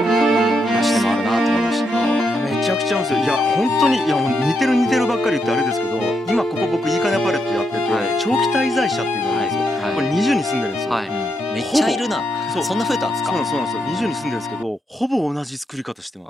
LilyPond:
<<
  \new Staff \with { instrumentName = "Violin" } { \time 4/4 \key bes \major \tempo 4 = 99 f''16 d''16 f''16 d''16 f''16 d''16 f''16 d''16 f''16 d''16 f''16 d''16 f''16 d''16 f''16 d''16 | ees''8. f''16 g''16 a''16 g''8 \tuplet 3/2 { bes''8 a''8 g''8 } f''16 a''16 g''8~ | g''16 f''16 ees''8 g''8 f''8 ees''8 f''8 ees''8 f''8 | d''8. ees''16 f''16 g''16 f''8 \tuplet 3/2 { bes''8 aes''8 g''8 } f''16 aes''16 g''8~ |
g''16 f''16 ees''8 g''8 f''8 ees''8 f''8 ees''8 g''8 | bes''1 | }
  \new Staff \with { instrumentName = "Violin" } { \time 4/4 \key bes \major f'16 d'16 f'16 d'16 f'16 d'16 f'16 d'16 f'16 d'16 f'16 d'16 f'16 d'16 f'16 d'16 | g'8 g'8 g'8 g'8 g'8 g'8 g'8 g'8 | a'8 a'8 a'8 a'8 a'8 a'8 a'8 a'8 | aes'8 aes'8 aes'8 aes'8 aes'8 aes'8 aes'8 aes'8 |
g'8 g'8 g'8 g'8 g'8 g'8 g'8 g'8 | f'1 | }
  \new Staff \with { instrumentName = "Viola" } { \time 4/4 \key bes \major bes4 bes4 bes4 bes4 | ees'8 ees'8 ees'8 ees'8 ees'8 ees'8 ees'8 ees'8 | f'8 f'8 f'8 f'8 f'8 f'8 f'8 f'8 | f'8 f'8 f'8 f'8 f'8 f'8 f'8 f'8 |
ees'8 ees'8 ees'8 ees'8 ees'8 ees'8 ees'8 ees'8 | d'1 | }
  \new Staff \with { instrumentName = "Cello" } { \clef bass \time 4/4 \key bes \major a'4 bes'2~ bes'8 r8 | bes,4 bes,4 bes,4 bes,4 | bes,4 bes,4 bes,4 bes,4 | bes,4 bes,4 bes,4 bes,4 |
bes,4 bes,4 bes,4 bes,4 | bes,1 | }
>>